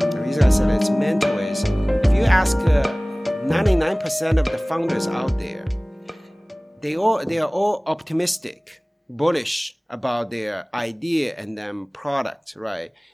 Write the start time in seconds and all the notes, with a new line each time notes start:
Already playing: D#3 F3 A#3 D4 A#4
0.01 D5, closed hi-hat
0.41 F1 G3 G#3 D#4 D#5, kick, closed hi-hat
0.81 closed hi-hat
1.21 D5, cross-stick, closed hi-hat
1.63 G#1, closed hi-hat
1.88 C5
2.04 A#1 G#3 C4 D4 D5, kick, closed hi-hat
2.27 kick
2.45 A#4, closed hi-hat
2.67 C2, kick
2.84 cross-stick, closed hi-hat
3.25 D5, closed hi-hat
3.50 E2
3.66 D#5, kick, closed hi-hat
4.06 closed hi-hat
4.32 kick
4.45 C5, cross-stick, closed hi-hat
4.88 F3 G3 D4 A#4, closed hi-hat
5.28 kick, closed hi-hat
5.67 kick, closed hi-hat
6.08 cross-stick, closed hi-hat
6.50 D5, closed hi-hat
6.91 F3 G3 D4
8.11 D#5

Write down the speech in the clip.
The reason I said it's mental is if you ask uh, 99% of the founders out there, they all they are all optimistic, bullish about their idea and then product, right?